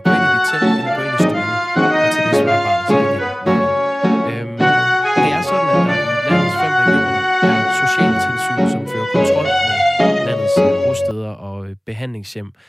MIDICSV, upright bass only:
0, 0, Header, 1, 2, 480
1, 0, Start_track
1, 0, Key_signature, 3, "minor"
1, 0, Tempo, 568182
1, 54, Time_signature, 4, 2, 24, 8
1, 9386, End_track
2, 0, Start_track
2, 0, Title_t, "Upright bass"
2, 0, Program_c, 0, 32
2, 46, Note_on_c, 0, 30, 70
2, 252, Note_off_c, 0, 30, 0
2, 536, Note_on_c, 0, 37, 70
2, 738, Note_off_c, 0, 37, 0
2, 1014, Note_on_c, 0, 32, 78
2, 1217, Note_off_c, 0, 32, 0
2, 1489, Note_on_c, 0, 39, 78
2, 1692, Note_off_c, 0, 39, 0
2, 1783, Note_on_c, 0, 29, 42
2, 1844, Note_off_c, 0, 29, 0
2, 1849, Note_on_c, 0, 30, 50
2, 1898, Note_off_c, 0, 30, 0
2, 1903, Note_on_c, 0, 31, 65
2, 1958, Note_off_c, 0, 31, 0
2, 1963, Note_on_c, 0, 32, 78
2, 2168, Note_off_c, 0, 32, 0
2, 2453, Note_on_c, 0, 32, 81
2, 2651, Note_off_c, 0, 32, 0
2, 2923, Note_on_c, 0, 30, 79
2, 3124, Note_off_c, 0, 30, 0
2, 3407, Note_on_c, 0, 37, 75
2, 3606, Note_off_c, 0, 37, 0
2, 3883, Note_on_c, 0, 35, 78
2, 4083, Note_off_c, 0, 35, 0
2, 4369, Note_on_c, 0, 30, 79
2, 4564, Note_off_c, 0, 30, 0
2, 4841, Note_on_c, 0, 37, 82
2, 5040, Note_off_c, 0, 37, 0
2, 5321, Note_on_c, 0, 32, 69
2, 5520, Note_off_c, 0, 32, 0
2, 5791, Note_on_c, 0, 30, 75
2, 5995, Note_off_c, 0, 30, 0
2, 6271, Note_on_c, 0, 37, 72
2, 6477, Note_off_c, 0, 37, 0
2, 6762, Note_on_c, 0, 30, 76
2, 6965, Note_off_c, 0, 30, 0
2, 7242, Note_on_c, 0, 37, 75
2, 7450, Note_off_c, 0, 37, 0
2, 7722, Note_on_c, 0, 30, 79
2, 8412, Note_off_c, 0, 30, 0
2, 8446, Note_on_c, 0, 37, 91
2, 8652, Note_off_c, 0, 37, 0
2, 8928, Note_on_c, 0, 30, 90
2, 9386, Note_off_c, 0, 30, 0
2, 9386, End_track
0, 0, End_of_file